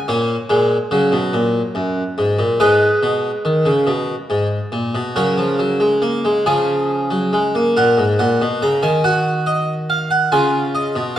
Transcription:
0.08 A#2 A#3 C#5
0.49 A#2 G#3
0.91 C#3 F#3
1.12 B2
1.33 A#2
1.75 F#2
2.18 G#2
2.39 A#2
2.60 G#2 G#3 B4 D#5
3.03 B2
3.45 D#3
3.66 C#3
3.87 B2
4.30 G#2
4.72 A#2
4.95 B2
5.16 C#3 F#3 A#4 C#5
5.38 F3
5.59 F#3
5.80 G#3
6.02 A#3
6.25 G#3
6.46 C#3 F3 G#4 G#5
7.11 F#3
7.33 G#3
7.55 A#3
7.77 A#2 A#4 F#5
7.98 G#2
8.19 A#2 F#5
8.42 B2
8.62 C#3 A#5
8.83 D#3 G#5
9.04 F#4 F#5
9.46 D#5
9.90 F5
10.11 F#5
10.32 C#3 F4 G#5
10.75 D#5
10.96 B2

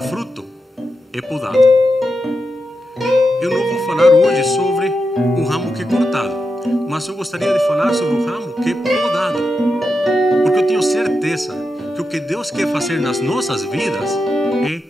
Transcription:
Already playing: D4
0.04 D3
0.78 D4
1.23 D5
1.50 A2 C5
2.02 A#4
2.24 D4
2.96 C3
3.00 C5
3.51 A#4
3.71 G3
3.99 C5
4.24 G4
4.45 C3
5.16 B2
5.62 A2
5.89 G3 B3 G4 D5
6.64 B3
7.37 D3
7.41 D5
7.82 B3
7.89 A#4
8.10 B3
8.57 B3
8.84 G3 D5
9.30 D4
9.35 A#4
9.58 B3
9.82 D5
10.03 D4 F#4
10.31 D3 D4
10.77 D4
11.06 D4
11.51 D4
11.79 G2 D4
12.52 D3 D4
12.79 F4
12.98 B3
13.02 G4
13.25 D3
13.71 D4
13.77 A#4
13.98 D3 G4
14.26 D4
14.44 B3
14.51 B3

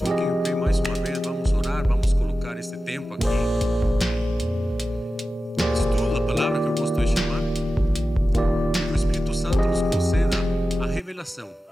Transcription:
0.03 F3 C4 G4, closed hi-hat
0.09 G#4 D#5
0.45 closed hi-hat
0.67 F1, kick
0.85 finger snap, closed hi-hat
0.95 closed hi-hat
1.06 closed hi-hat
1.15 closed hi-hat
1.24 closed hi-hat
1.46 F1, kick
1.64 closed hi-hat
1.85 F1, kick
2.03 F1, kick, closed hi-hat
3.19 A#1 A#2 A#3, kick, closed hi-hat, crash
3.23 G#4 C5 D5
3.61 A#1, closed hi-hat
3.82 A#1, kick
4.01 A#1, snare, closed hi-hat
4.40 F2, closed hi-hat
4.71 A#1
4.80 closed hi-hat
5.19 closed hi-hat
5.58 D2 A#2 A#3 G4 G#4 C5, snare, closed hi-hat
5.62 D5
5.80 G#1, kick
5.98 closed hi-hat
6.34 D#3 A#3, closed hi-hat
6.38 F4 G4
6.43 D5
6.77 closed hi-hat
6.98 D#1, kick
7.16 snare, closed hi-hat
7.56 closed hi-hat
7.77 A#1, kick
7.95 closed hi-hat
8.16 D#1, kick
8.34 D#1 D#3 A#3 F4 G4, kick, closed hi-hat
8.38 D5
8.74 snare, closed hi-hat
8.95 D#1, kick
9.14 closed hi-hat
9.50 F1 F3 C4, kick, closed hi-hat
9.55 G4 G#4
9.59 D#5
9.92 F2, closed hi-hat
10.14 F1, kick
10.32 F1, snare, closed hi-hat
10.71 closed hi-hat

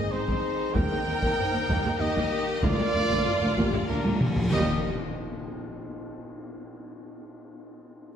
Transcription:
Already playing: D#3 C4 D#4 G#4 D#5
0.11 G#1 G#2 C4 D#4 G#4 C5
0.27 G#2 C4, taiko
0.74 D#2 D#3 A#3 D#4 A#4 G5, taiko
0.91 D#2 G#3
1.07 D#2 A#3
1.22 D#2 A#3, taiko
1.38 A#3 C5, taiko low-mid
1.53 D#2 A#3
1.69 D#2 A#3 A#4, taiko
1.85 D#2 G#3, taiko low-mid
1.99 D#2 A#3 G4 D#5
2.16 D#2 A#3, taiko
2.62 D2 F3 A#3 F4 D5, taiko, cymbal swell
2.70 A#2
2.78 D2 A#2 G#3
2.93 D2 A#2 A#3
3.01 A#2
3.07 D2 A#2 A#3, taiko
3.15 A#2
3.23 A#2 F4, taiko low-mid
3.31 A#2
3.39 D2 A#2 A#3
3.46 A#2
3.54 D2 A#2 A#3 G4, taiko
3.61 A#2
3.68 A#2
3.73 D2 A#2 G#3, taiko low-mid
3.84 A#2
3.88 D2 A#2 A#3 D4 F4 A#4
3.99 A#2
4.05 D2 A#2 A#3, taiko high
4.14 A#2
4.21 A#2, taiko mid
4.29 A#2
4.36 A#2, taiko low
4.44 A#2
4.52 D#2 A#2 D#3 G3 A#3 G4 A#4 D#5, tam-tam, impact

